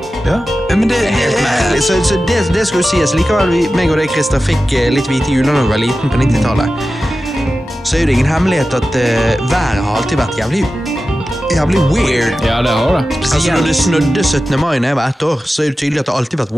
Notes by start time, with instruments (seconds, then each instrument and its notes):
Already playing: steel-string acoustic guitar F3 F4, clean electric guitar C5
0.02 clean electric guitar A4, steel-string acoustic guitar A#4, closed hi-hat
0.13 upright bass A1, cross-stick, low agogo
0.24 steel-string acoustic guitar D#3, clean electric guitar A#4, kick
0.47 upright bass F1, steel-string acoustic guitar F3, clean electric guitar A#4 C5, closed hi-hat, low agogo
0.69 upright bass G1, steel-string acoustic guitar G3 A#3 D4, clean electric guitar G4, muted steel-string acoustic guitar stroke, kick
0.92 steel-string acoustic guitar D4, clean electric guitar A#4, cross-stick, closed hi-hat, low agogo
1.03 upright bass A#1, clean electric guitar G4 D5
1.14 clean electric guitar C5, kick, cross-stick, low agogo
1.36 upright bass A#1, steel-string acoustic guitar D#3, clean electric guitar G4 A#4, closed hi-hat
1.48 clean electric guitar A#4
1.60 upright bass F1, steel-string acoustic guitar F3, clean electric guitar F4 A4, kick, cross-stick, low agogo
1.71 clean electric guitar A#4
1.76 clean electric guitar A#4
1.81 steel-string acoustic guitar F4, clean electric guitar A4, closed hi-hat
1.93 upright bass A1, clean electric guitar A4, cross-stick, low agogo
2.04 steel-string acoustic guitar D#4, clean electric guitar C5, kick
2.27 upright bass F2, steel-string acoustic guitar A3 F4, muted clean electric guitar stroke, cross-stick, closed hi-hat, low agogo
2.37 clean electric guitar A4 A#4
2.50 upright bass A#1, steel-string acoustic guitar A#2, clean electric guitar A#4, kick
2.72 steel-string acoustic guitar F4, clean electric guitar C5, cross-stick, closed hi-hat, low agogo
2.84 upright bass D2, clean electric guitar A#4 D5
2.95 steel-string acoustic guitar D4, clean electric guitar C5, kick, cross-stick, low agogo
3.17 upright bass D2, steel-string acoustic guitar F3, clean electric guitar A#4 C5, closed hi-hat
3.28 clean electric guitar C5
3.40 upright bass F1, steel-string acoustic guitar F3 A#3 F4, clean electric guitar A#4, kick, cross-stick, low agogo
3.51 clean electric guitar G4
3.62 steel-string acoustic guitar F4, clean electric guitar A4, closed hi-hat
3.73 upright bass A1, cross-stick, low agogo
3.85 steel-string acoustic guitar D4, clean electric guitar A#4, kick
3.99 muted steel-string acoustic guitar stroke
4.07 upright bass F#1, steel-string acoustic guitar A#3 A#4, clean electric guitar C5, closed hi-hat, low agogo
4.30 upright bass G1, steel-string acoustic guitar G2, kick
4.53 steel-string acoustic guitar D4, cross-stick, closed hi-hat, low agogo
4.64 upright bass A#1
4.75 kick, cross-stick, low agogo
4.86 clean electric guitar D4
4.97 upright bass C2, steel-string acoustic guitar G3 D4, clean electric guitar G4, closed hi-hat
5.08 clean electric guitar A#4
5.20 upright bass F1, steel-string acoustic guitar F3, clean electric guitar A4, kick, cross-stick, low agogo
5.31 clean electric guitar C4
5.42 clean electric guitar D#4, steel-string acoustic guitar A4, closed hi-hat
5.54 upright bass A1, clean electric guitar G4, cross-stick, low agogo
5.64 steel-string acoustic guitar D#4, clean electric guitar A4, kick
5.75 clean electric guitar A#4
5.87 upright bass A1, steel-string acoustic guitar C4 D#4, clean electric guitar G4, cross-stick, closed hi-hat, low agogo
5.99 clean electric guitar E4
6.11 upright bass A#1, steel-string acoustic guitar A#2 F3 D4, clean electric guitar F4, kick
6.22 clean electric guitar D4
6.32 clean electric guitar C4, steel-string acoustic guitar F4, cross-stick, closed hi-hat, low agogo
6.44 upright bass D2, clean electric guitar D#4
6.55 clean electric guitar D4, steel-string acoustic guitar D4, kick, cross-stick, low agogo
6.67 clean electric guitar F4
6.78 upright bass C2, steel-string acoustic guitar F3 F4, clean electric guitar G4, closed hi-hat
6.89 clean electric guitar E4
7.00 upright bass F1, steel-string acoustic guitar F3 A#3, clean electric guitar F4, kick, cross-stick, low agogo
7.11 clean electric guitar D#4
7.22 clean electric guitar D4, closed hi-hat
7.34 upright bass A1, clean electric guitar C#4, steel-string acoustic guitar A#4, cross-stick, low agogo
7.46 clean electric guitar C4, steel-string acoustic guitar F4, kick
7.68 upright bass F1, steel-string acoustic guitar A#3 A#4, closed hi-hat, low agogo
7.91 upright bass G1, steel-string acoustic guitar G2, kick
8.13 steel-string acoustic guitar D4, cross-stick, closed hi-hat, low agogo
8.25 upright bass A#1
8.37 steel-string acoustic guitar A#3, kick, cross-stick, low agogo
8.48 clean electric guitar A4
8.59 upright bass A#1, steel-string acoustic guitar G3 D4, clean electric guitar A#4, closed hi-hat
8.70 clean electric guitar G4
8.82 upright bass F1, steel-string acoustic guitar F3, clean electric guitar A4, kick, cross-stick, low agogo
8.94 clean electric guitar C4
9.04 clean electric guitar D#4, steel-string acoustic guitar A4, closed hi-hat
9.16 upright bass A1, clean electric guitar G4, cross-stick, low agogo
9.27 steel-string acoustic guitar D#4, clean electric guitar A4, kick
9.39 clean electric guitar G4
9.49 upright bass A1, steel-string acoustic guitar C4 D#4, clean electric guitar F4, cross-stick, closed hi-hat, low agogo
9.61 clean electric guitar E4
9.72 upright bass A#1, steel-string acoustic guitar A#2, clean electric guitar D4, kick
9.83 clean electric guitar D#4
9.95 steel-string acoustic guitar D4, clean electric guitar F4, cross-stick, closed hi-hat, low agogo
10.06 upright bass D2, clean electric guitar F#4
10.17 clean electric guitar F4, kick, cross-stick, low agogo
10.28 clean electric guitar A#4
10.40 upright bass D2, steel-string acoustic guitar F3 F4, closed hi-hat
10.62 upright bass F1, steel-string acoustic guitar F3, clean electric guitar F4, kick, cross-stick, low agogo
10.74 clean electric guitar A#3
10.86 clean electric guitar D4, steel-string acoustic guitar A#4, closed hi-hat
10.96 upright bass A1, clean electric guitar F4, cross-stick, low agogo
11.07 steel-string acoustic guitar F4, clean electric guitar G4, kick
11.20 clean electric guitar A4
11.29 upright bass F1, steel-string acoustic guitar A#3 F4, clean electric guitar A#4, closed hi-hat, low agogo
11.42 clean electric guitar C5
11.53 upright bass G1, steel-string acoustic guitar G2, clean electric guitar A#4, kick
11.65 clean electric guitar A4
11.75 steel-string acoustic guitar D4, clean electric guitar C5, cross-stick, closed hi-hat, low agogo
11.87 upright bass A#1, clean electric guitar C#5
11.97 steel-string acoustic guitar D3, clean electric guitar D5, kick, cross-stick, low agogo
12.10 clean electric guitar G4
12.19 upright bass E1, steel-string acoustic guitar D#3, clean electric guitar A#4, closed hi-hat
12.32 clean electric guitar D5
12.42 upright bass F1, steel-string acoustic guitar C4 D#4 A4, clean electric guitar D#5, muted steel-string acoustic guitar stroke, kick, cross-stick, low agogo
12.54 clean electric guitar D5
12.66 steel-string acoustic guitar A4, clean electric guitar C5, closed hi-hat
12.77 upright bass A1, clean electric guitar A#4, cross-stick, low agogo
12.88 clean electric guitar A4, kick
13.00 clean electric guitar C4
13.10 upright bass F1, steel-string acoustic guitar A3, clean electric guitar D#4, cross-stick, closed hi-hat, low agogo
13.21 clean electric guitar G4
13.33 upright bass A#1, steel-string acoustic guitar A#2, clean electric guitar F4, kick
13.45 clean electric guitar D#4
13.55 clean electric guitar D4, steel-string acoustic guitar F4, cross-stick, closed hi-hat, low agogo
13.67 upright bass D2, clean electric guitar C4
13.78 steel-string acoustic guitar D3, clean electric guitar D4, kick, cross-stick, low agogo
14.01 upright bass D2, steel-string acoustic guitar D#3, closed hi-hat
14.23 upright bass F1, muted steel-string acoustic guitar stroke, kick, cross-stick, low agogo
14.46 steel-string acoustic guitar A#4, closed hi-hat
14.58 upright bass A1, cross-stick, low agogo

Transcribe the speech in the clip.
Ja, men det, Det er helt det merkelig. Så, så det, det skal jo sies. Likevel, vi, meg og deg, Christer, fikk eh, litt hvite juler da vi var liten på 90-tallet. Så er jo det ingen hemmelighet at uh, været har alltid vært jævlig Jævlig weird. Weird. Ja, det har det. Altså Når det snødde 17. mai da jeg var ett år, så er det tydelig at det alltid har vært